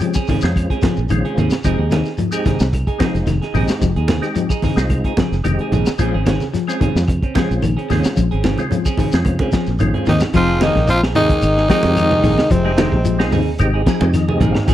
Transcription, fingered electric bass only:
0.43 F2
0.98 A#1
1.11 A#1
1.38 D#2
1.51 muted fingered electric bass stroke
1.65 F1
1.78 D#2
2.60 C2
3.15 F1
3.27 F1
3.54 A#1
3.82 F1
3.96 D#2
4.77 C2
5.32 F1
5.45 F1
5.72 A#1
5.88 muted fingered electric bass stroke
5.99 A#1
6.15 G#1
6.95 F2
7.51 A#1
7.64 A#1
7.91 D#2
8.05 muted fingered electric bass stroke
8.17 A#1
8.33 G#1
9.13 F2
9.68 A#1
9.81 A#1
10.08 D#2
10.23 muted fingered electric bass stroke
10.34 F1
10.76 A#1
11.17 D#2
11.43 G#1
11.84 F2
12.24 A#1
12.51 F1
12.92 A#1
13.33 D#2
13.60 G#1
14.01 F2
14.40 A#1
14.68 A#1

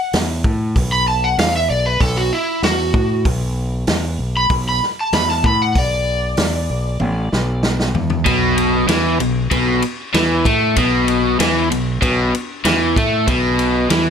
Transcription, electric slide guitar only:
Already playing: F#5
0.92 B5
1.08 A5
1.24 F#5
1.39 F5
1.56 E5
1.70 D5
1.86 B4
2.02 A4
2.17 F#4
2.33 E4
2.64 F#4
4.37 B5
4.69 B5
5.01 A5
5.14 B5
5.30 A5
5.46 B5
5.62 F#5
5.79 D5

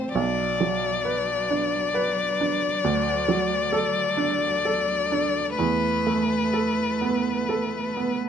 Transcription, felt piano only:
Already playing: A1 C4 C5
0.15 B1
0.60 F#3
1.05 B4
1.50 D4
1.94 B4
2.41 D4
2.84 D2
3.28 F#3
3.72 A4
4.17 D4
4.65 A4
5.12 D4
5.59 E2
6.07 A3
6.53 A4
7.01 B3
7.49 A4
7.97 B3

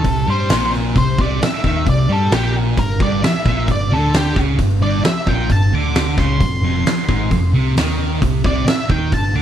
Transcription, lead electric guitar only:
Already playing: A4
0.30 C5
0.98 C5
1.21 D5
1.44 E5
1.89 D5
2.12 A4
2.34 G4
2.79 A#4
3.02 D5
3.25 E5
3.72 D5
3.93 A4
4.16 G4
4.83 D5
5.05 E5
5.28 G5
5.52 A5
5.75 D6
6.19 C6
8.46 D5
8.68 E5
8.91 G5
9.14 A5
9.36 D6

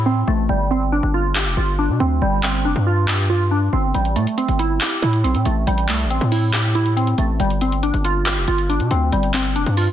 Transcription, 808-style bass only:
Already playing: A2
0.28 A1
0.49 G1
1.03 G1
1.46 F1
1.57 G1
1.89 B2
2.00 D2
2.22 G1
2.65 F1
2.76 G2
3.73 G1
3.94 A1
4.16 A2
4.48 G1
5.02 A2
5.24 B1
5.35 A2
5.46 A1
5.67 A1
5.89 C2
6.05 A1
6.21 A2
7.18 A1
7.40 G1
7.94 G1
8.37 F1
8.48 G1
8.80 B2
8.91 D2
9.12 G1
9.56 F1
9.66 G2

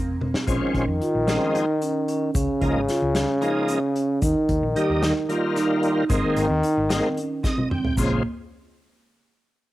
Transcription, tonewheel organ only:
0.47 F3 G#3 C4 C#4
1.27 F3 G#3 C4 D#4
2.61 F3 G#3 A#3 D#4
3.41 F3 G#3 A#3 D#4
4.76 D#3 G3 A#3 D#4
5.29 D#3 G3 A#3 F4
6.09 D#3 G#3 A#3 C4
6.90 D#3 G#3 A#3 C4
7.44 D#5
7.71 G5
7.99 C#3 F3 G#3 C4

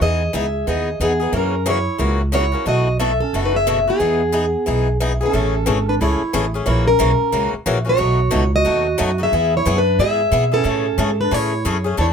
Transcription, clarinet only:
0.02 G#4
0.34 G#4
0.68 G#4
1.04 B3
1.35 C#4
1.69 E4
2.36 E4
2.67 F#4
3.00 A4
3.22 C#4
3.44 D#4
3.54 G#4
3.89 B3
5.23 C#4
5.88 D4
6.01 E4
6.68 E4
6.89 C#4
7.89 F#4
8.56 F#4
9.22 G#4
9.56 E4
9.76 D4
10.01 G#4
10.56 C#4
11.22 D4
11.35 E4
12.01 E4

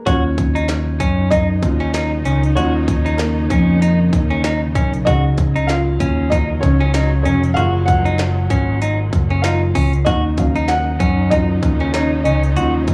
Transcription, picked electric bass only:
0.07 D#2
1.00 F#2
1.62 D#2
2.25 C#2
2.57 D#2
3.50 F2
4.13 D#2
4.75 B1
5.07 C#2
6.00 D#2
6.63 C#2
7.25 F1
7.57 F#1
8.50 G#1
9.13 F#1
9.75 C#2
10.07 D#2
11.00 F#2
11.63 D#2
12.25 C#2
12.56 D#2

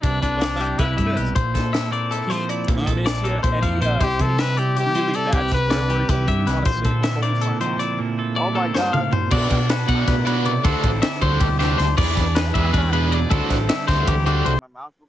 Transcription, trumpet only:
0.02 D4
0.22 D4
0.79 E4
4.03 G4
4.22 A4
4.40 B4
4.59 G4
4.79 G4
5.16 A4
5.33 G4
5.53 B4
6.10 G4

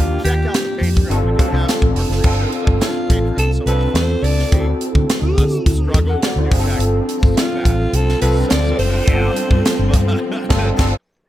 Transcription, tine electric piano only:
Already playing: A#3 D4 F4 G4
1.10 C4 D4 F4 A4
1.39 C4 D4 F4 A4
2.24 C4 D4 F4 A4
3.67 C4 D4 F4 A4
4.52 C4 E4 F#4 G#4
4.60 A4
6.10 A4 F#5
6.24 F#4 D5
6.38 E4 C5
6.51 C4 D4 F4 G#4
6.59 A4
8.21 C4 D4 F4 A4
9.07 B3 D4 F4 A4
9.13 C4
10.49 C4 D4 F4 A4
10.77 C4 D4 F4 A4

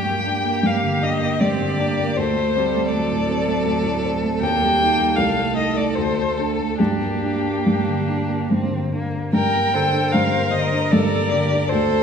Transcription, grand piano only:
Already playing: G2
0.06 A#3
0.26 D4
0.45 A#3
0.63 G2
0.83 D3
1.01 D4
1.20 A#3
1.41 G2
1.61 D3
1.79 D4
1.99 A#3
2.18 D2
2.36 A3
2.56 C4
2.76 A3
2.93 D2
3.12 A2
3.29 C4
3.47 A3
3.65 D2
3.84 A2
4.05 C4
4.24 A3
4.41 D#2
4.62 G3
4.82 D#4
4.99 G3
5.18 C2
5.37 A3
5.57 D#4
5.77 A3
5.98 D2
6.18 A3
6.39 D4
6.60 A3
6.80 G2
7.01 A#3
7.24 D4
7.46 A#3
7.66 G2
7.87 D3
8.09 D4
8.29 A#3
8.51 G2
8.71 D3
8.93 D4
9.15 A#3
9.33 G2
9.54 A#3
9.75 D3
9.93 D4
10.14 G2
10.34 A#3
10.52 D3
10.73 D4
10.93 G2
11.14 A#3
11.33 D3
11.53 D4
11.72 D2
11.89 A3

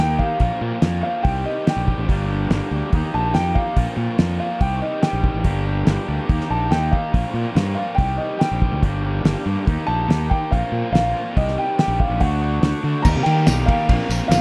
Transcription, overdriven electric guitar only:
Already playing: D#3
0.00 A#3 D#4 G4
0.39 A#2 F3 A#3 C4 F4
0.61 A#3 C4 F4
0.81 A#2 F3 A#3 C4 F4
1.02 A#3 C4 F4
1.23 C3 D#3 G3 C4 G4
1.45 G3 C4 G4
1.65 D#3 G3 C4 G4
2.09 G2 D3 G3 A#3 D4 G4
2.30 G3 A#3 D4 G4
2.51 G2 D3 G3 A#3 D4 G4
2.73 G3 A#3 D4 G4
2.93 D#3 A#3 D#4 G4
3.14 A#3 D#4 G4
3.34 D#3 A#3 D#4 G4
3.76 A#2 F3 A#3 C4 F4
3.97 A#3 C4 F4
4.18 A#2 F3 A#3 C4 F4
4.39 A#3 C4 F4
4.60 C3 D#3 G3 C4 G4
4.81 G3 C4 G4
5.02 D#3 G3 C4 G4
5.43 G2 D3 G3 A#3 D4 G4
5.66 G3 A#3 D4 G4
5.85 G2 D3 G3 A#3 D4 G4
6.07 G3 A#3 D4 G4
6.27 D#3 A#3 D#4 G4
6.49 A#3 D#4 G4
6.70 D#3 A#3 D#4 G4
7.12 A#2 F3 A#3 C4 F4
7.34 A#3 C4 F4
7.55 A#2 F3 A#3 C4 F4
7.76 A#3 C4 F4
7.98 C3 D#3 G3 C4 G4
8.19 G3 C4 G4
8.39 D#3 G3 C4 G4
8.82 G2 D3 G3 A#3 D4 G4
9.02 G3 A#3 D4 G4
9.24 G2 D3 G3 A#3 D4 G4
9.46 G3 A#3 D4 G4
9.67 D#3 A#3 D#4 G4
9.88 A#3 D#4 G4
10.08 D#3 A#3 D#4 G4
10.51 A#2 F3 A#3 C4 F4
10.72 A#3 C4 F4
10.92 A#2 F3 A#3 C4 F4
11.15 A#3 C4 F4
11.36 C3 D#3 G3 C4 G4
11.57 G3 C4 G4
11.78 D#3 G3 C4 G4
12.21 D3 A3 D4 F#4
12.41 A3 D4 F#4
12.63 D3 A3 D4 F#4
12.84 A3 D4 F#4
13.05 D#3 G3 A#3 G4 A#4
13.27 D#3 G3 A#3 G4 A#4
13.47 D#3 G3 A#3 G4 A#4
13.67 D#3 G3 A#3 G4 A#4
13.89 A#3 C4 F4 A#4
14.10 A#3 C4 F4 A#4
14.30 A#3 C4 F4 A#4

